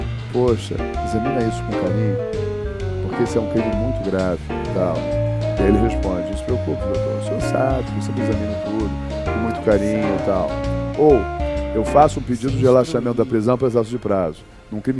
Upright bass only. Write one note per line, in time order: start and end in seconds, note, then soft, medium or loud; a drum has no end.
0.01 0.46 A#2 medium
0.47 0.76 G2 medium
0.78 muted upright bass stroke soft
0.94 1.39 D2 medium
1.40 1.69 A#1 medium
1.73 muted upright bass stroke soft
1.86 2.15 A1 medium
2.18 muted upright bass stroke soft
2.33 2.78 G1 medium
2.79 3.08 F#1 medium
3.26 3.71 F1 medium
3.73 4.01 G1 medium
4.19 4.64 D2 medium
4.65 5.10 A#1 medium
5.10 5.56 A1 medium
5.57 6.02 B1 medium
6.03 6.31 D#2 medium
6.33 muted upright bass stroke soft
6.49 6.94 F#2 medium
6.95 7.40 G#2 medium
7.40 7.86 A#2 medium
7.87 8.32 G#2 medium
8.33 8.61 F2 medium
8.64 muted upright bass stroke soft
8.79 9.24 C#2 medium
9.26 9.70 E2 medium
9.71 10.16 D2 medium
10.18 10.34 D#2 medium
10.34 10.48 C#2 medium
10.49 10.63 A#1 medium
10.63 10.92 A#1 loud
10.95 muted upright bass stroke soft
11.10 11.54 D2 medium
11.55 12.00 C2 medium
12.01 12.29 G1 medium
12.32 muted upright bass stroke soft
12.47 12.68 A1 medium